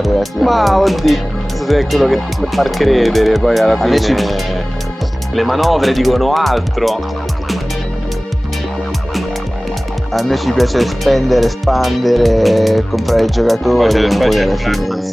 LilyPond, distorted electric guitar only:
\new Staff \with { instrumentName = "Distorted electric guitar" } { \time 4/4 \key f \dorian \tempo 4 = 145 r2 r8 <f' c'' f''>8 r4 | r8 <f' c'' f''>8 r2. | r2 r8 <f' c'' f''>8 r4 | r1 |
r2 r8 <g' d'' g''>8 r4 | r8 <g' d'' g''>8 r2. | r2 r8 <g' d'' g''>8 r4 | r8 <g' d'' g''>8 r2. |
r2 r8 <f' c'' f''>8 r4 | }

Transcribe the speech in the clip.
relativamente, Ma oddio, non, questo è quello che tutto. far credere, poi alla me ci- fine le manovre dicono altro. A noi ci piace spendere, espandere, comprare Poi giocatori, c'è, ma poi poi alla fine